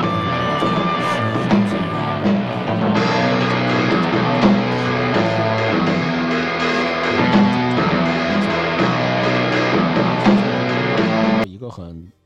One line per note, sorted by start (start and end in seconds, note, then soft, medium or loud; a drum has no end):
0.02 0.23 A1 medium
0.02 0.23 A2 loud
0.02 2.19 D5 medium
0.02 kick loud
0.02 crash medium
0.24 0.45 B0 medium
0.24 0.45 B1 loud
0.46 0.60 D1 medium
0.46 0.59 D2 loud
0.60 0.75 B0 medium
0.60 0.74 B1 loud
0.60 kick loud
0.74 0.96 E1 medium
0.74 0.96 E2 loud
0.74 kick loud
0.74 crash medium
0.97 1.19 B0 medium
0.97 1.18 B1 loud
1.18 1.34 A1 medium
1.18 1.32 A2 loud
1.33 1.48 B0 medium
1.33 1.47 B1 loud
1.33 kick loud
1.47 1.69 A1 medium
1.47 1.69 A2 loud
1.47 snare loud
1.47 crash medium
1.70 1.91 F#1 medium
1.70 1.91 F#2 loud
1.70 kick loud
1.92 2.19 D1 medium
1.92 2.21 D2 loud
2.21 2.63 B0 medium
2.21 2.64 B1 loud
2.21 snare medium
2.65 2.79 A1 loud
2.65 2.79 A2 medium
2.65 mid tom medium
2.80 2.94 A1 medium
2.80 2.94 A2 loud
2.80 floor tom medium
2.94 3.86 B0 loud
2.94 3.88 B1 loud
2.94 kick loud
2.94 crash loud
2.94 crash medium
3.40 crash medium
3.69 crash medium
3.89 4.11 E1 loud
3.89 4.10 E2 loud
3.89 kick loud
4.12 5.10 B0 loud
4.12 5.13 B1 loud
4.12 kick loud
4.12 crash medium
4.41 snare loud
4.41 crash medium
4.85 crash medium
5.14 5.69 A1 loud
5.14 5.72 A2 loud
5.14 kick loud
5.14 crash loud
5.58 crash medium
5.72 7.14 E1 loud
5.72 7.17 E2 loud
5.72 kick loud
5.86 kick loud
5.86 crash loud
6.31 crash medium
6.59 crash medium
7.03 crash medium
7.18 7.73 B1 loud
7.18 7.75 B2 loud
7.18 kick loud
7.32 snare loud
7.32 crash medium
7.77 7.90 D1 loud
7.77 7.90 D2 loud
7.77 kick loud
7.77 crash medium
7.91 8.74 E1 loud
7.91 8.78 E2 loud
7.91 kick loud
8.05 crash medium
8.30 snare soft
8.50 crash medium
8.79 9.70 B0 loud
8.79 9.72 B1 loud
8.79 kick loud
8.79 crash medium
9.23 crash medium
9.52 crash medium
9.73 9.94 E1 loud
9.73 9.94 E2 loud
9.73 kick loud
9.96 10.93 B0 loud
9.96 10.96 B1 loud
9.96 kick loud
9.96 crash medium
10.24 snare loud
10.24 crash loud
10.69 crash medium
10.97 11.44 A1 loud
10.97 11.44 A2 loud
10.97 kick loud
10.97 crash medium
11.21 snare soft